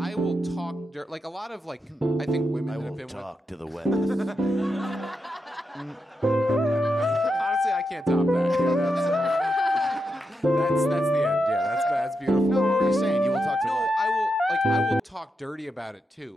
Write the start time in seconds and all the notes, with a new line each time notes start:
0.17 F3 C4 D4 G4 A4
2.01 D3 C4 E4 F4 A4
2.28 D3 C4 E4 F4 A4
3.85 G3 C4 D4 F4 G4
3.92 A4
4.38 G3 C4 D4 F4 B4
6.23 A2 C4 E4 G4 B4 C5
6.49 A2 C4 E4 G4 D5
6.56 E5
6.64 D5
7.02 E5
7.29 G5
8.07 F3 C4 D4 G4 A4
8.28 B4
8.34 C5
8.59 F3 C4 D4 G4 B4
8.74 D5
9.13 E5
9.39 G5
10.43 D3 C4 E4 F4 A4 C5
10.70 D3 C4 E4 F4 A4
10.85 D5
11.24 E5
11.50 F5
12.27 G3 C4 D4 F4 A4
12.56 C5
12.80 G3 C4 D4 F4 A4
12.96 D5
13.35 G5
13.61 A5
14.40 G5
14.64 A2 C4 E4 G4 B4
14.91 A2 C4 E4 G4 B4